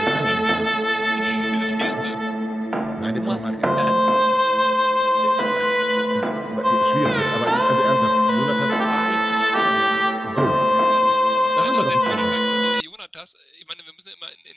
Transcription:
Already playing: A2 A4
0.07 frame drum
0.49 frame drum
1.81 frame drum
2.73 frame drum
3.62 A2 C5, frame drum
4.08 frame drum
5.39 B4, frame drum
6.23 frame drum
6.64 C5
7.05 A4, frame drum
7.46 C5, frame drum
8.30 B4
8.71 A4, frame drum
8.80 G4
8.85 A4
9.55 G4, frame drum
10.36 C5, frame drum
10.79 frame drum
12.03 B4, frame drum
12.12 A4
12.17 B4

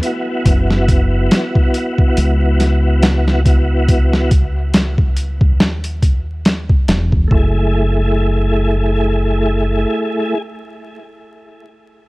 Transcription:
0.01 B3 E4, closed hi-hat
0.06 F#4
0.45 F#1, kick, closed hi-hat
0.70 snare
0.88 kick, closed hi-hat
1.31 snare, closed hi-hat
1.55 kick
1.74 closed hi-hat
1.98 kick
2.17 C#2, closed hi-hat
2.60 snare, closed hi-hat
3.03 snare, closed hi-hat
3.28 snare
3.45 B3 E4 F#4, kick, closed hi-hat
3.88 kick, closed hi-hat
4.13 snare
4.31 kick, closed hi-hat
4.74 snare, closed hi-hat
4.98 kick
5.17 closed hi-hat
5.41 D#2, kick
5.60 snare
5.84 closed hi-hat
6.02 kick, closed hi-hat
6.45 snare, closed hi-hat
6.70 kick
6.88 E1, snare, closed hi-hat
7.12 kick
7.28 F#1 A3 E4, kick
7.35 G#4

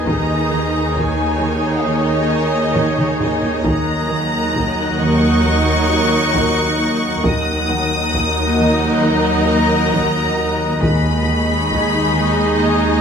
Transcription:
Already playing: D#5 G#5
0.06 D#2 D#3 D#4 G#4 C#5 D#5 A#5, taiko
0.51 D#3
0.95 D#3 C#5 G#5, taiko
1.39 D#3
1.85 D#3 D#5
2.30 D#4
2.74 D#3, taiko low-mid
2.98 taiko mid
3.20 D#4 D#5, taiko low-mid
3.43 taiko low
3.64 D#2 D#3 F#3 D#4 A#4 D#5 F#5 A#5 F#6 A#6, taiko
4.10 D#3
4.55 D#3, taiko
4.98 D#3 C#6
5.45 D#3
5.89 D#4
6.34 D#3, taiko
6.78 D#4
7.23 D#2 D#3 F#3 D#4 A#4 D#5 F#5 D#6, taiko
7.68 D#3 F#5
8.14 D#3, taiko
8.56 D#3 D#5
9.03 D#3 A#5
9.47 D#4
9.92 D#3, taiko
10.36 D#4
10.81 D#2 D#3 G#3 D#4 G#4 D#5 G#5 B5 C#6, taiko
11.25 D#3
11.71 D#3, taiko
12.16 D#3
12.59 D#3 A#5 D#6

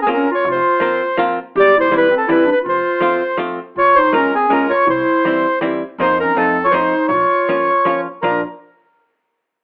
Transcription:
0.02 C4 G#4
0.07 A#3 C4 C#4 F4
0.13 C#4 A#4
0.31 F4 C#5
0.45 F1 F4
0.52 C5
0.80 F3 A#3 C4 F4
1.17 F3 A#3 C4 F4
1.56 E1 G4
1.60 D5
1.77 E4 C5
1.91 E3 G3 C4 E4
1.97 B4
2.10 C4
2.17 A4
2.27 E3 G3 C4 E4 B4
2.45 D4
2.52 B4
2.62 F1 F4
2.69 C5
3.01 F3 A3 C4 F4
3.37 F3 A3 C4 F4
3.76 A#1 F4 C#5
3.96 D#4 C5
4.13 G#3 A#3 C#4 F4 A#4
4.34 C4 G#4
4.48 G#3 A#3 C#4
4.52 F4 A#4
4.69 F4 C#5
4.86 C2 E4 C5
5.25 E3 G3 C4 E4
5.61 E3 G3 C4 E4
5.98 F2 F3 A#3 C4 D#4 C5
6.20 C#4 A#4
6.34 F2 F3 A3 C4 D#4 A4
6.64 F4 C#5
6.71 F3 A3 C4 D#4 C5
6.76 D#4
7.08 A#1 C#5
7.13 F4
7.49 F3 A#3 C#4 F4
7.85 F3 A#3 C#4 F4
8.22 A#1 F3 A#3 D4 F4 A#4

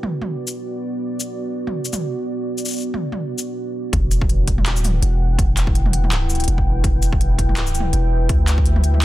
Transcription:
Already playing: B3 F#4 B4 D5
0.03 mid tom
0.22 mid tom
0.47 shaker
1.20 shaker
1.67 mid tom
1.85 shaker
1.93 mid tom, shaker
2.58 shaker
2.65 shaker
2.68 shaker
2.71 shaker
2.73 shaker
2.76 shaker
2.78 shaker
2.80 shaker
2.82 shaker
2.94 mid tom
3.12 mid tom
3.38 shaker
3.93 E1 E4 B4 F#5 G5, kick, closed hi-hat
4.11 closed hi-hat, shaker
4.21 kick
4.29 closed hi-hat
4.47 kick, closed hi-hat
4.58 mid tom
4.66 D#1, clap, closed hi-hat
4.76 shaker
4.85 closed hi-hat, mid tom, shaker
5.02 E1, closed hi-hat
5.38 E1, kick, closed hi-hat
5.57 clap, closed hi-hat, shaker
5.67 kick
5.75 closed hi-hat
5.86 mid tom
5.93 closed hi-hat
6.04 mid tom
6.12 clap, closed hi-hat
6.30 closed hi-hat, shaker
6.35 closed hi-hat
6.40 closed hi-hat
6.44 closed hi-hat
6.48 E1, closed hi-hat
6.58 kick
6.84 E1 E5, kick, closed hi-hat
7.03 closed hi-hat, shaker
7.13 kick
7.21 closed hi-hat
7.38 kick, closed hi-hat
7.49 mid tom
7.57 clap, closed hi-hat
7.67 shaker
7.75 closed hi-hat, shaker
7.80 mid tom
7.93 E1, closed hi-hat
8.29 D2, kick, closed hi-hat
8.48 clap, closed hi-hat, shaker
8.58 kick
8.66 closed hi-hat
8.76 mid tom
8.84 closed hi-hat
8.94 mid tom

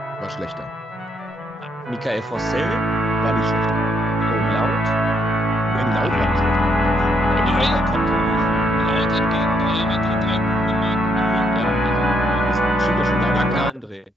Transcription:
Already playing: C#3 E5
0.16 D3
0.41 E3
0.90 F#3
0.99 F#5
1.08 E5
1.18 D5
1.27 E5
1.36 E3
1.60 D3
1.84 C#3 B4
2.08 B2
2.34 A1 A2 E3 A3 C#4 E4 A4 C#5
3.73 D5
4.20 A4 C#5 E5
5.15 F#5
6.09 E1 E2 F#3 G#3 D4 G#4 B4 E5
7.47 D5
7.93 A1 A2 E3 A3 C#4 E4 A4 C#5
8.85 E4 A4 C#5
9.31 D5
9.78 A1 A2 F#3 A3 C#4 E5
11.15 F#5
11.62 B1 B2 F#3 G#3 D4 B4 D5 G#5
12.55 B4 D5 F#5
13.51 C#3 F3 G#3 C#4 C#5 F#5

